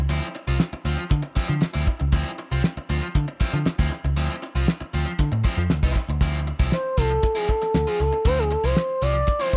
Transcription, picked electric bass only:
0.10 0.19 D2 medium
0.48 0.57 C2 medium
0.73 muted picked electric bass stroke soft
0.85 0.95 D2 medium
1.11 1.21 D3 medium
1.37 muted picked electric bass stroke soft
1.49 1.59 D3 medium
1.62 muted picked electric bass stroke soft
1.75 1.85 D2 medium
2.01 2.11 C#2 medium
2.13 2.23 D2 loud
2.52 2.61 C2 medium
2.77 muted picked electric bass stroke medium
2.90 2.99 D2 medium
3.15 3.25 D3 medium
3.41 muted picked electric bass stroke soft
3.54 3.63 D3 medium
3.66 muted picked electric bass stroke soft
3.79 3.89 D2 loud
4.05 4.14 C#2 medium
4.17 4.27 D2 loud
4.55 4.65 C2 medium
4.81 muted picked electric bass stroke soft
4.94 5.04 D2 loud
5.19 5.29 D3 medium
5.32 5.42 A2 medium
5.58 5.67 F2 medium
5.70 5.80 D2 loud
5.83 5.93 C2 loud
6.09 6.18 D2 medium
6.21 6.50 D2 loud
6.60 6.69 C2 medium
6.98 7.17 C2 medium
7.75 7.84 D2 medium
8.00 8.10 C#2 medium
8.26 8.55 D2 loud
8.64 8.74 C2 medium
9.02 9.22 C2 medium

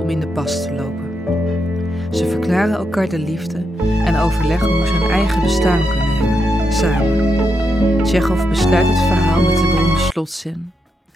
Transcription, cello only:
0.00 2.09 A3 medium
2.13 2.56 B3 medium
2.55 2.98 A3 soft
2.97 3.42 G3 soft
3.40 3.81 F3 soft
4.62 5.43 E4 medium
5.42 5.82 F#4 medium
5.80 6.21 E4 medium
6.20 6.61 C#4 medium
6.60 7.03 D4 medium
7.01 7.44 C#4 medium
7.42 7.82 B3 medium
7.81 8.19 C#4 medium
8.20 8.59 E4 medium
8.58 8.97 F#4 medium
8.98 9.38 E4 medium
9.36 9.77 F#4 medium
9.76 10.11 E4 medium

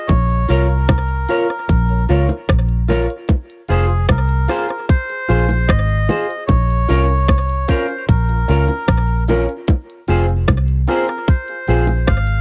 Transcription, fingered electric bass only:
0.10 0.47 A#1 loud
0.50 1.26 C2 medium
1.70 2.07 A#1 medium
2.10 2.29 C#2 loud
2.49 3.06 A#1 medium
3.70 4.07 F1 medium
4.09 4.47 C2 medium
5.30 5.67 A#1 medium
5.69 6.07 G#1 medium
6.49 6.87 A#1 loud
6.90 7.65 C2 medium
8.09 8.46 A#1 medium
8.49 8.68 C#2 loud
8.88 9.45 A#1 medium
10.09 10.46 F1 loud
10.48 10.86 C2 medium
11.69 12.06 A#1 medium
12.08 12.40 G#1 medium

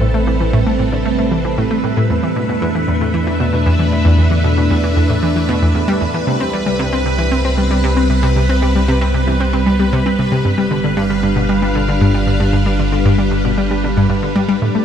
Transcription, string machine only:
0.00 2.10 G3 medium
0.00 2.10 C4 medium
0.00 3.72 A4 medium
0.00 10.45 E5 medium
2.10 6.27 A3 medium
2.31 7.77 D4 medium
2.61 14.85 B4 medium
6.27 14.85 G3 medium
6.59 10.45 C4 medium
10.73 14.85 D4 medium
10.73 14.62 F5 medium
14.69 14.85 C4 medium

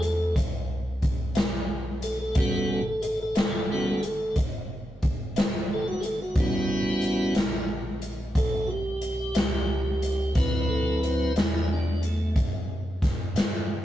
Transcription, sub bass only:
0.00 0.33 E2 medium
0.35 1.33 C2 medium
1.36 2.33 B1 medium
2.36 3.33 A1 medium
3.34 4.32 G1 medium
4.36 5.33 F#1 medium
5.34 6.32 G1 medium
6.35 7.33 A1 medium
7.34 8.32 A#1 medium
8.35 9.33 B1 medium
9.35 10.33 C#2 medium
10.36 11.33 D2 medium
11.35 12.33 E2 loud
12.36 13.33 F#2 medium
13.34 13.84 G2 medium

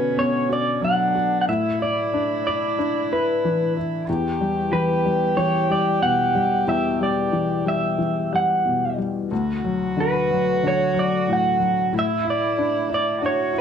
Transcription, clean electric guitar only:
0.00 0.20 B4 medium
0.19 0.48 C#5 medium
0.53 0.84 D5 medium
0.85 1.38 F#5 medium
1.41 1.48 F#5 medium
1.49 1.82 E5 medium
1.82 2.46 D5 medium
2.47 3.07 D5 medium
3.13 3.72 B4 medium
4.73 5.40 B4 medium
5.37 5.71 C#5 medium
5.72 6.01 D5 medium
6.03 6.64 F#5 medium
6.69 6.99 E5 medium
7.03 7.68 D5 medium
7.68 8.35 E5 medium
8.36 8.96 F#5 medium
10.00 10.67 B4 medium
10.68 10.99 C#5 medium
10.99 11.31 D5 medium
11.33 11.98 F#5 medium
11.99 12.29 E5 medium
12.30 12.89 D5 medium
12.94 13.25 D5 medium
13.26 13.58 C#5 medium

